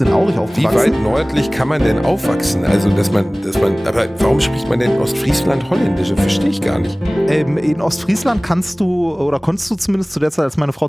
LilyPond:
<<
  \new Staff \with { instrumentName = "Nylon-string guitar" } { \time 4/4 \key f \major \tempo 4 = 137 << { <a e' g'>4 r8 <a e' g'>4. <a e' g'>8 r8 | <f bes d'>8 r8 <f bes d'>4 <f bes d'>4. r8 | <a e' g'>4. <a e' g'>4. <a e' g'>4 | <f bes d'>8 r8 <f bes d'>4 <f bes d'>8 r8 <f bes d'>8 r8 |
<f a e' g'>1~ | <f a e' g'>1 | } \\ { f2 c2 | c2 g,2 | f2 c2 | c2 g,2 |
r1 | r1 | } >> }
  \new Staff \with { instrumentName = "Upright bass" } { \clef bass \time 4/4 \key f \major f,4. c,8 c,8 c,4. | c,4. g,8 g,8 g,4. | f,4. c,8 c,8 c,4. | c,4. g,8 g,8 g,4. |
f,,1~ | f,,1 | }
  \new DrumStaff \with { instrumentName = "Drums" } \drummode { \time 4/4 <bd ss sn>8 sn8 sn8 <bd ss sn>8 <bd sn>8 sn8 <ss sn>8 <bd sn>8 | <bd sn>8 sn8 <ss sn>8 <bd sn>8 <bd ss sn>8 sn8 sn8 <bd sn>8 | <bd ss sn>8 sn8 sn8 <bd ss sn>8 <bd sn>8 sn8 <ss sn>8 <bd sn>8 | <bd sn>8 sn8 <ss sn>8 <bd sn>8 <bd ss sn>8 sn8 sn8 <bd sn>8 |
<cymc bd>4 r4 r8 sn16 sn16 bd4 | r4 r4 r4 r4 | }
>>